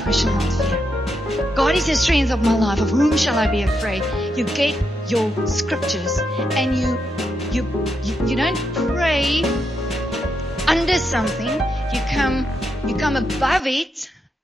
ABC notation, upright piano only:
X:1
M:4/4
L:1/8
Q:"Swing" 1/4=177
K:Fm
V:1 name="Upright piano"
B c2 d c B2 A | d B2 B4 z | B c d e f e2 c | A6 z2 |
A c d c c d e2 | c6 z2 | B c2 d e3 d- | d3 B d3 z |
B c d e g4- | g6 z2 |]
V:2 name="Upright piano"
[F,A,EG]3 z4 z | z6 [=E,B,C^G] z | [F,A,EG] z [F,A,EG] z4 z | z6 z [F,A,EG] |
z4 z [F,A,EG] z2 | z2 [F,A,EG]3 [F,A,EG] z2 | [F,B,DA] z2 [F,B,DB] z3 [F,B,DA] | z8 |
z6 z [F,A,EG] | z3 [F,A,EG]3 z2 |]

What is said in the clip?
I shall not fear. God is the strength of my life. Of whom shall I be afraid? You get your scriptures and you, you, you, you don't pray under something. You come, you come above it.